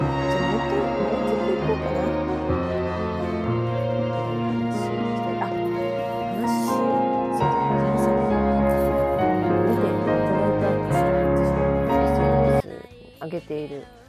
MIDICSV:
0, 0, Header, 1, 9, 480
1, 0, Start_track
1, 0, Key_signature, -5, "minor"
1, 0, Tempo, 802139
1, 1, Time_signature, 4, 2, 24, 8
1, 961, Tempo, 873362
1, 1441, Tempo, 1005025
1, 2881, Tempo, 953895
1, 3840, Key_signature, -5, "major"
1, 3841, Tempo, 900901
1, 4801, Tempo, 862069
1, 5761, Tempo, 952381
1, 6241, Tempo, 881057
1, 6637, End_track
2, 0, Start_track
2, 0, Title_t, "Flute section"
2, 0, Program_c, 0, 73
2, 3357, Note_on_c, 0, 77, 42
2, 3468, Note_on_c, 0, 80, 43
2, 3470, Note_off_c, 0, 77, 0
2, 3827, Note_off_c, 0, 80, 0
2, 3834, Note_on_c, 0, 78, 58
2, 4320, Note_off_c, 0, 78, 0
2, 4326, Note_on_c, 0, 77, 56
2, 4791, Note_on_c, 0, 75, 51
2, 4802, Note_off_c, 0, 77, 0
2, 4916, Note_off_c, 0, 75, 0
2, 4924, Note_on_c, 0, 73, 55
2, 5281, Note_off_c, 0, 73, 0
2, 5282, Note_on_c, 0, 72, 49
2, 5743, Note_on_c, 0, 73, 58
2, 5761, Note_off_c, 0, 72, 0
2, 6123, Note_off_c, 0, 73, 0
2, 6241, Note_on_c, 0, 78, 66
2, 6637, Note_off_c, 0, 78, 0
2, 6637, End_track
3, 0, Start_track
3, 0, Title_t, "Violin section"
3, 0, Program_c, 1, 48
3, 15, Note_on_c, 1, 82, 75
3, 455, Note_off_c, 1, 82, 0
3, 485, Note_on_c, 1, 77, 63
3, 967, Note_off_c, 1, 77, 0
3, 971, Note_on_c, 1, 75, 52
3, 1083, Note_off_c, 1, 75, 0
3, 1084, Note_on_c, 1, 73, 53
3, 1437, Note_off_c, 1, 73, 0
3, 1443, Note_on_c, 1, 72, 51
3, 1908, Note_off_c, 1, 72, 0
3, 1914, Note_on_c, 1, 72, 62
3, 2399, Note_off_c, 1, 72, 0
3, 2410, Note_on_c, 1, 70, 40
3, 3604, Note_off_c, 1, 70, 0
3, 4082, Note_on_c, 1, 73, 34
3, 4555, Note_off_c, 1, 73, 0
3, 4567, Note_on_c, 1, 73, 39
3, 4797, Note_off_c, 1, 73, 0
3, 4805, Note_on_c, 1, 72, 35
3, 5038, Note_off_c, 1, 72, 0
3, 5046, Note_on_c, 1, 72, 44
3, 5511, Note_off_c, 1, 72, 0
3, 5523, Note_on_c, 1, 72, 43
3, 5757, Note_off_c, 1, 72, 0
3, 5997, Note_on_c, 1, 68, 36
3, 6474, Note_off_c, 1, 68, 0
3, 6489, Note_on_c, 1, 68, 47
3, 6637, Note_off_c, 1, 68, 0
3, 6637, End_track
4, 0, Start_track
4, 0, Title_t, "Violin section"
4, 0, Program_c, 2, 48
4, 18, Note_on_c, 2, 70, 37
4, 22, Note_on_c, 2, 73, 42
4, 471, Note_off_c, 2, 70, 0
4, 475, Note_on_c, 2, 72, 40
4, 959, Note_on_c, 2, 70, 38
4, 960, Note_on_c, 2, 75, 34
4, 962, Note_off_c, 2, 72, 0
4, 971, Note_off_c, 2, 73, 0
4, 1440, Note_off_c, 2, 70, 0
4, 1441, Note_off_c, 2, 75, 0
4, 1447, Note_on_c, 2, 69, 35
4, 1447, Note_on_c, 2, 75, 39
4, 1902, Note_on_c, 2, 77, 34
4, 1903, Note_on_c, 2, 70, 35
4, 1904, Note_off_c, 2, 75, 0
4, 1914, Note_off_c, 2, 69, 0
4, 3704, Note_off_c, 2, 70, 0
4, 3724, Note_off_c, 2, 77, 0
4, 4073, Note_on_c, 2, 68, 34
4, 4541, Note_off_c, 2, 68, 0
4, 4547, Note_on_c, 2, 68, 36
4, 4786, Note_on_c, 2, 70, 41
4, 4787, Note_off_c, 2, 68, 0
4, 5013, Note_off_c, 2, 70, 0
4, 5020, Note_on_c, 2, 70, 41
4, 5498, Note_off_c, 2, 70, 0
4, 5518, Note_on_c, 2, 70, 37
4, 5755, Note_off_c, 2, 70, 0
4, 6000, Note_on_c, 2, 61, 35
4, 6475, Note_off_c, 2, 61, 0
4, 6488, Note_on_c, 2, 61, 43
4, 6637, Note_off_c, 2, 61, 0
4, 6637, End_track
5, 0, Start_track
5, 0, Title_t, "Grand piano"
5, 0, Program_c, 3, 0
5, 0, Control_c, 3, 64, 127
5, 4, Note_on_c, 3, 37, 53
5, 12, Control_c, 3, 64, 0
5, 100, Control_c, 3, 64, 127
5, 120, Note_on_c, 3, 73, 41
5, 241, Note_on_c, 3, 58, 37
5, 307, Note_off_c, 3, 73, 0
5, 357, Note_on_c, 3, 65, 38
5, 427, Note_off_c, 3, 58, 0
5, 470, Note_on_c, 3, 58, 41
5, 544, Note_off_c, 3, 65, 0
5, 597, Note_on_c, 3, 56, 39
5, 663, Note_off_c, 3, 58, 0
5, 715, Note_off_c, 3, 56, 0
5, 724, Note_on_c, 3, 58, 32
5, 840, Note_on_c, 3, 65, 37
5, 916, Note_off_c, 3, 58, 0
5, 939, Note_off_c, 3, 37, 0
5, 963, Note_off_c, 3, 65, 0
5, 965, Note_on_c, 3, 39, 40
5, 972, Control_c, 3, 64, 0
5, 1057, Control_c, 3, 64, 127
5, 1083, Note_on_c, 3, 72, 33
5, 1212, Note_on_c, 3, 58, 30
5, 1271, Note_off_c, 3, 72, 0
5, 1327, Note_on_c, 3, 66, 35
5, 1399, Note_off_c, 3, 58, 0
5, 1429, Note_off_c, 3, 39, 0
5, 1445, Note_off_c, 3, 66, 0
5, 1446, Note_on_c, 3, 41, 45
5, 1450, Control_c, 3, 64, 0
5, 1532, Control_c, 3, 64, 127
5, 1549, Note_on_c, 3, 75, 32
5, 1666, Note_on_c, 3, 57, 34
5, 1737, Note_off_c, 3, 75, 0
5, 1784, Note_on_c, 3, 65, 28
5, 1860, Note_off_c, 3, 57, 0
5, 1899, Note_off_c, 3, 41, 0
5, 1909, Note_off_c, 3, 65, 0
5, 1910, Note_on_c, 3, 46, 45
5, 1921, Control_c, 3, 64, 0
5, 2026, Control_c, 3, 64, 127
5, 2034, Note_on_c, 3, 73, 31
5, 2161, Note_on_c, 3, 58, 32
5, 2234, Note_off_c, 3, 73, 0
5, 2286, Note_on_c, 3, 65, 33
5, 2358, Note_off_c, 3, 58, 0
5, 2405, Note_on_c, 3, 58, 32
5, 2480, Note_off_c, 3, 65, 0
5, 2520, Note_on_c, 3, 56, 33
5, 2599, Note_off_c, 3, 58, 0
5, 2643, Note_off_c, 3, 56, 0
5, 2647, Note_on_c, 3, 58, 27
5, 2767, Note_on_c, 3, 65, 31
5, 2834, Note_off_c, 3, 58, 0
5, 2861, Note_off_c, 3, 46, 0
5, 2891, Note_on_c, 3, 53, 29
5, 2954, Note_off_c, 3, 65, 0
5, 3014, Note_on_c, 3, 73, 30
5, 3078, Note_off_c, 3, 53, 0
5, 3129, Note_on_c, 3, 58, 27
5, 3198, Note_off_c, 3, 73, 0
5, 3242, Note_on_c, 3, 65, 31
5, 3315, Note_off_c, 3, 58, 0
5, 3355, Note_on_c, 3, 82, 42
5, 3357, Note_on_c, 3, 70, 33
5, 3362, Note_on_c, 3, 58, 33
5, 3432, Note_off_c, 3, 65, 0
5, 3469, Note_off_c, 3, 82, 0
5, 3470, Note_off_c, 3, 70, 0
5, 3477, Note_on_c, 3, 84, 47
5, 3483, Note_on_c, 3, 56, 25
5, 3484, Note_on_c, 3, 72, 34
5, 3554, Note_off_c, 3, 58, 0
5, 3604, Note_off_c, 3, 56, 0
5, 3606, Note_on_c, 3, 58, 28
5, 3731, Note_on_c, 3, 65, 26
5, 3796, Note_off_c, 3, 58, 0
5, 3819, Note_off_c, 3, 84, 0
5, 3822, Note_off_c, 3, 72, 0
5, 3842, Note_on_c, 3, 82, 69
5, 3844, Note_off_c, 3, 65, 0
5, 3845, Note_on_c, 3, 70, 47
5, 3848, Note_on_c, 3, 37, 50
5, 3850, Control_c, 3, 64, 0
5, 3933, Control_c, 3, 64, 127
5, 3999, Note_on_c, 3, 56, 37
5, 4001, Note_off_c, 3, 37, 0
5, 4001, Note_on_c, 3, 65, 38
5, 4006, Note_on_c, 3, 73, 40
5, 4144, Note_off_c, 3, 56, 0
5, 4146, Note_off_c, 3, 65, 0
5, 4147, Note_off_c, 3, 73, 0
5, 4153, Note_on_c, 3, 56, 38
5, 4155, Note_on_c, 3, 73, 38
5, 4157, Note_on_c, 3, 65, 35
5, 4302, Note_off_c, 3, 56, 0
5, 4303, Note_off_c, 3, 73, 0
5, 4303, Note_off_c, 3, 82, 0
5, 4304, Note_off_c, 3, 65, 0
5, 4304, Note_off_c, 3, 70, 0
5, 4319, Note_on_c, 3, 56, 33
5, 4321, Note_on_c, 3, 80, 52
5, 4324, Note_on_c, 3, 65, 39
5, 4326, Note_on_c, 3, 68, 42
5, 4327, Note_on_c, 3, 73, 42
5, 4328, Note_on_c, 3, 77, 35
5, 4466, Note_off_c, 3, 56, 0
5, 4468, Note_off_c, 3, 65, 0
5, 4468, Note_off_c, 3, 73, 0
5, 4475, Note_on_c, 3, 56, 41
5, 4476, Note_on_c, 3, 65, 40
5, 4476, Note_on_c, 3, 73, 47
5, 4623, Note_off_c, 3, 56, 0
5, 4623, Note_off_c, 3, 65, 0
5, 4624, Note_off_c, 3, 73, 0
5, 4643, Note_on_c, 3, 56, 36
5, 4647, Note_on_c, 3, 65, 35
5, 4649, Note_on_c, 3, 73, 34
5, 4778, Note_off_c, 3, 80, 0
5, 4780, Note_off_c, 3, 68, 0
5, 4781, Note_off_c, 3, 77, 0
5, 4784, Note_off_c, 3, 56, 0
5, 4786, Note_off_c, 3, 65, 0
5, 4787, Note_off_c, 3, 73, 0
5, 4791, Note_on_c, 3, 78, 65
5, 4796, Note_on_c, 3, 44, 49
5, 4804, Note_on_c, 3, 66, 52
5, 4811, Control_c, 3, 64, 0
5, 4907, Note_off_c, 3, 78, 0
5, 4911, Control_c, 3, 64, 127
5, 4914, Note_off_c, 3, 66, 0
5, 4924, Note_on_c, 3, 77, 51
5, 4929, Note_on_c, 3, 65, 40
5, 4953, Note_off_c, 3, 44, 0
5, 4963, Note_on_c, 3, 58, 34
5, 4966, Note_on_c, 3, 72, 37
5, 4967, Note_on_c, 3, 68, 34
5, 5105, Note_off_c, 3, 58, 0
5, 5107, Note_off_c, 3, 68, 0
5, 5107, Note_off_c, 3, 72, 0
5, 5117, Note_on_c, 3, 68, 33
5, 5118, Note_on_c, 3, 58, 35
5, 5121, Note_on_c, 3, 72, 38
5, 5259, Note_off_c, 3, 77, 0
5, 5262, Note_off_c, 3, 58, 0
5, 5262, Note_off_c, 3, 65, 0
5, 5262, Note_off_c, 3, 68, 0
5, 5264, Note_off_c, 3, 72, 0
5, 5276, Note_on_c, 3, 68, 36
5, 5278, Note_on_c, 3, 58, 41
5, 5283, Note_on_c, 3, 72, 41
5, 5285, Note_on_c, 3, 75, 51
5, 5287, Note_on_c, 3, 63, 38
5, 5421, Note_off_c, 3, 58, 0
5, 5421, Note_off_c, 3, 68, 0
5, 5425, Note_off_c, 3, 72, 0
5, 5429, Note_on_c, 3, 58, 37
5, 5433, Note_on_c, 3, 68, 35
5, 5436, Note_on_c, 3, 72, 43
5, 5577, Note_off_c, 3, 58, 0
5, 5579, Note_off_c, 3, 68, 0
5, 5580, Note_off_c, 3, 72, 0
5, 5588, Note_on_c, 3, 58, 39
5, 5589, Note_on_c, 3, 68, 36
5, 5595, Note_on_c, 3, 72, 43
5, 5738, Note_off_c, 3, 58, 0
5, 5739, Note_off_c, 3, 68, 0
5, 5740, Note_off_c, 3, 75, 0
5, 5742, Note_off_c, 3, 63, 0
5, 5742, Note_off_c, 3, 72, 0
5, 5744, Note_on_c, 3, 37, 56
5, 5769, Control_c, 3, 64, 0
5, 5769, Note_on_c, 3, 73, 48
5, 5769, Note_on_c, 3, 77, 69
5, 5772, Note_on_c, 3, 65, 54
5, 5851, Control_c, 3, 64, 127
5, 5903, Note_off_c, 3, 37, 0
5, 5905, Note_off_c, 3, 73, 0
5, 5906, Note_on_c, 3, 61, 41
5, 5910, Note_on_c, 3, 68, 36
5, 5913, Note_on_c, 3, 73, 40
5, 6059, Note_off_c, 3, 61, 0
5, 6061, Note_off_c, 3, 68, 0
5, 6062, Note_off_c, 3, 73, 0
5, 6081, Note_on_c, 3, 68, 41
5, 6082, Note_on_c, 3, 73, 44
5, 6083, Note_on_c, 3, 61, 38
5, 6224, Note_off_c, 3, 68, 0
5, 6224, Note_off_c, 3, 77, 0
5, 6225, Note_off_c, 3, 73, 0
5, 6226, Note_off_c, 3, 61, 0
5, 6226, Note_off_c, 3, 65, 0
5, 6247, Note_on_c, 3, 82, 60
5, 6250, Note_on_c, 3, 61, 40
5, 6251, Note_on_c, 3, 73, 48
5, 6252, Note_on_c, 3, 68, 43
5, 6256, Note_on_c, 3, 77, 45
5, 6262, Note_on_c, 3, 70, 49
5, 6393, Note_off_c, 3, 61, 0
5, 6394, Note_off_c, 3, 68, 0
5, 6394, Note_off_c, 3, 73, 0
5, 6407, Note_on_c, 3, 61, 47
5, 6415, Note_on_c, 3, 73, 50
5, 6418, Note_on_c, 3, 68, 45
5, 6548, Note_off_c, 3, 61, 0
5, 6552, Note_off_c, 3, 73, 0
5, 6554, Note_off_c, 3, 68, 0
5, 6560, Note_on_c, 3, 61, 36
5, 6565, Note_on_c, 3, 68, 38
5, 6568, Note_on_c, 3, 73, 42
5, 6637, Note_off_c, 3, 61, 0
5, 6637, Note_off_c, 3, 68, 0
5, 6637, Note_off_c, 3, 70, 0
5, 6637, Note_off_c, 3, 73, 0
5, 6637, Note_off_c, 3, 77, 0
5, 6637, Note_off_c, 3, 82, 0
5, 6637, End_track
6, 0, Start_track
6, 0, Title_t, "Viola section"
6, 0, Program_c, 4, 48
6, 0, Note_on_c, 4, 65, 43
6, 1, Note_on_c, 4, 61, 47
6, 225, Note_off_c, 4, 61, 0
6, 232, Note_on_c, 4, 61, 42
6, 461, Note_off_c, 4, 65, 0
6, 463, Note_on_c, 4, 68, 44
6, 465, Note_off_c, 4, 61, 0
6, 467, Note_on_c, 4, 60, 39
6, 710, Note_off_c, 4, 60, 0
6, 712, Note_on_c, 4, 58, 42
6, 954, Note_on_c, 4, 66, 41
6, 955, Note_on_c, 4, 60, 42
6, 957, Note_off_c, 4, 68, 0
6, 961, Note_off_c, 4, 58, 0
6, 1434, Note_off_c, 4, 60, 0
6, 1441, Note_on_c, 4, 60, 36
6, 1659, Note_on_c, 4, 57, 35
6, 1663, Note_off_c, 4, 60, 0
6, 1901, Note_off_c, 4, 57, 0
6, 1908, Note_off_c, 4, 66, 0
6, 1910, Note_on_c, 4, 58, 31
6, 1912, Note_on_c, 4, 65, 37
6, 3709, Note_off_c, 4, 65, 0
6, 3728, Note_off_c, 4, 58, 0
6, 4085, Note_on_c, 4, 65, 32
6, 4555, Note_off_c, 4, 65, 0
6, 4561, Note_on_c, 4, 65, 35
6, 4794, Note_off_c, 4, 65, 0
6, 4800, Note_on_c, 4, 63, 42
6, 5027, Note_off_c, 4, 63, 0
6, 5034, Note_on_c, 4, 63, 37
6, 5505, Note_off_c, 4, 63, 0
6, 5520, Note_on_c, 4, 63, 37
6, 5756, Note_off_c, 4, 63, 0
6, 5997, Note_on_c, 4, 61, 33
6, 6473, Note_off_c, 4, 61, 0
6, 6486, Note_on_c, 4, 61, 41
6, 6637, Note_off_c, 4, 61, 0
6, 6637, End_track
7, 0, Start_track
7, 0, Title_t, "French horn section"
7, 0, Program_c, 5, 60
7, 3365, Note_on_c, 5, 58, 49
7, 3474, Note_off_c, 5, 58, 0
7, 3478, Note_on_c, 5, 60, 43
7, 3832, Note_on_c, 5, 58, 55
7, 3840, Note_off_c, 5, 60, 0
7, 4313, Note_on_c, 5, 56, 55
7, 4319, Note_off_c, 5, 58, 0
7, 4787, Note_on_c, 5, 54, 54
7, 4795, Note_off_c, 5, 56, 0
7, 4908, Note_on_c, 5, 53, 54
7, 4914, Note_off_c, 5, 54, 0
7, 5273, Note_off_c, 5, 53, 0
7, 5277, Note_on_c, 5, 51, 59
7, 5754, Note_on_c, 5, 53, 58
7, 5759, Note_off_c, 5, 51, 0
7, 6228, Note_off_c, 5, 53, 0
7, 6234, Note_on_c, 5, 58, 69
7, 6637, Note_off_c, 5, 58, 0
7, 6637, End_track
8, 0, Start_track
8, 0, Title_t, "Cello section"
8, 0, Program_c, 6, 48
8, 3839, Note_on_c, 6, 49, 46
8, 4265, Note_off_c, 6, 49, 0
8, 4322, Note_on_c, 6, 49, 43
8, 4745, Note_off_c, 6, 49, 0
8, 4797, Note_on_c, 6, 44, 55
8, 5222, Note_off_c, 6, 44, 0
8, 5287, Note_on_c, 6, 44, 45
8, 5706, Note_off_c, 6, 44, 0
8, 5764, Note_on_c, 6, 49, 46
8, 6187, Note_off_c, 6, 49, 0
8, 6240, Note_on_c, 6, 49, 44
8, 6637, Note_off_c, 6, 49, 0
8, 6637, End_track
9, 0, Start_track
9, 0, Title_t, "Double bass section"
9, 0, Program_c, 7, 48
9, 3839, Note_on_c, 7, 37, 48
9, 4265, Note_off_c, 7, 37, 0
9, 4323, Note_on_c, 7, 37, 51
9, 4745, Note_off_c, 7, 37, 0
9, 4800, Note_on_c, 7, 32, 45
9, 5223, Note_off_c, 7, 32, 0
9, 5277, Note_on_c, 7, 32, 49
9, 5701, Note_off_c, 7, 32, 0
9, 5760, Note_on_c, 7, 37, 49
9, 6185, Note_off_c, 7, 37, 0
9, 6237, Note_on_c, 7, 37, 55
9, 6637, Note_off_c, 7, 37, 0
9, 6637, End_track
0, 0, End_of_file